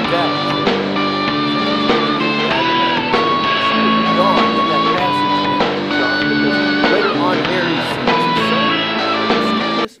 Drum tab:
CC |----------------|x-----x---------|----------------|x-----x---------|
HH |o-o-o-o-o-o-o-o-|--o-o-----o-o-o-|o-o-o-o-o-o-o-o-|--o-o-----o-o-o-|
SD |----o-------o--o|----o-------o--o|----o-------o--o|----o-------o--o|
BD |o--o----o-------|o--o--o---------|o--o----o-------|o--o--o---------|